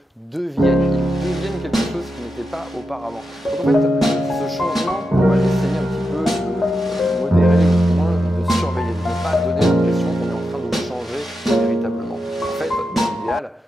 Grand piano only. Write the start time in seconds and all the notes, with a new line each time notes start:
0.57 C#2 C#3 F3
0.62 D#4 C5
3.45 C#5
3.63 C#3 D#3 C#4 G#4
3.74 D#5
4.02 F5
4.30 G#5
4.60 C6
4.87 C#6
5.11 C2 C3
5.17 F#3 D#4
5.22 A#4
6.26 F5
6.62 D#5
6.99 C5
7.31 F2 F3
7.37 A3 D#4
7.43 C5
8.48 C6
8.77 A5
9.05 F5
9.33 D#5
9.59 A#2 F3 G#3 C#4
9.65 A#4
11.48 G#3 A#3 F4 C#5
12.42 C#6
12.70 C6
12.98 A#5
13.28 G#5